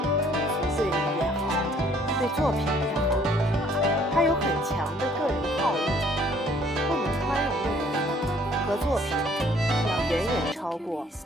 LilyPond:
<<
  \new Staff \with { instrumentName = "Resonator guitar played with a steel bar" } { \time 4/4 \key g \major \tempo 4 = 205 d''8 ees''8 e''8 fis''8 g''4. fis''8 | e''4 a''8 fis''8 g''8 c''8 e''8 g''8 | fis''4. e''8 d''8 c''8 b'8 bes'8 | b'8 d''8 e''8 cis''8 d''8 g'8 r4 |
r1 | r1 | r1 | r1 |
r1 | }
  \new Staff \with { instrumentName = "Fiddle" } { \time 4/4 \key g \major r1 | r1 | r1 | r1 |
r2 r8 c''8 d''8 ees''8 | e''8 ees''8 d''8 c''8 b'8 a'8 g'8 fis'8 | e'8 fis'8 g'8 a'8 b'2~ | b'4 r4. g'8 b'8 d''8 |
c''8 e''8 fis''8 ees''8 \tuplet 3/2 { e''8 d''8 e''8 } fis''8 d''8 | }
  \new Staff \with { instrumentName = "Mandolin" } { \time 4/4 \key g \major r4 <b g' d'' g''>8 r4. <b g' d'' g''>8 r8 | r4 <c' e' c'' g''>8 r4. <c' e' c'' g''>8 r8 | r4 <a fis' d'' a''>8 r4. <a fis' d'' a''>8 r8 | r4 <b g' d'' g''>8 r4. <b g' d'' g''>8 r8 |
r4 <b e' b' g''>8 r4. <b e' b' g''>8 r8 | r4 <b e' b' g''>8 r4. <b e' b' g''>8 r8 | r4 <b e' b' g''>8 r4. <b e' b' g''>8 r8 | r4 <b e' b' g''>8 r4. <b e' b' g''>8 r8 |
r4 <c' e' c'' a''>8 r4. <c' e' c'' a''>8 r8 | }
  \new Staff \with { instrumentName = "Five-string banjo" } { \time 4/4 \key g \major <g b>8 d'8 g8 b8 d'8 g'8 g8 d8 | e'8 g8 g'8 c'8 e'8 g'8 e'8 g8 | d'8 a8 d'8 d'8 d'8 d'8 d'8 a8 | d'8 g'8 b8 d'8 b8 g8 g'8 b8 |
g8 d'8 g'8 b8 d'8 g'8 g8 d'8 | b8 g8 b8 d'8 d8 d'8 g'8 g8 | b8 g8 g'8 g8 d'8 g'8 d'8 b8 | b8 g8 b8 d'8 d8 d'8 g'8 g8 |
c'4 g'8 a8 e'8 g'8 e'8 c'8 | }
  \new Staff \with { instrumentName = "Steel-string acoustic guitar" } { \clef bass \time 4/4 \key g \major << { r4 <d g b g'>4 r4 <d g b g'>4 | r4 <e g c' e'>8 <c' e'>8 r2 | r4 <d a d' fis'>4 r2 | r4 <d g b g'>4 r4 <d g b g'>8 <b g'>8 |
r4 <g b e'>4 r4 <g b e'>4 | r4 <g b e'>4 r4 <g b e'>4 | r4 <g b e'>4 r4 <g b e'>8 <b e'>8 | r4 <g b e'>4 r2 |
r4 <e a c' e'>8 <c' e'>8 r4 <e a c' e'>4 | } \\ { g,2 d2 | c2 b,4 c4 | d2 b,4 a,4 | g,2 d2 |
g2 d2 | g2 d2 | g2 d2 | g2 c4 g,4 |
a,2 e,2 | } >> }
  \new Staff \with { instrumentName = "Upright bass" } { \clef bass \time 4/4 \key g \major g,,2 d,2 | c,2 g,,2 | d,2 b,,4 a,,4 | g,,2 d,2 |
g,,2 d,2 | g,,2 d,2 | g,,2 d,2 | g,,2 d,2 |
a,,2 e,,2 | }
>>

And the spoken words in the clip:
对人也好，对作品也好，他有很强的个人好恶，不能宽容的人和作品，要远远超过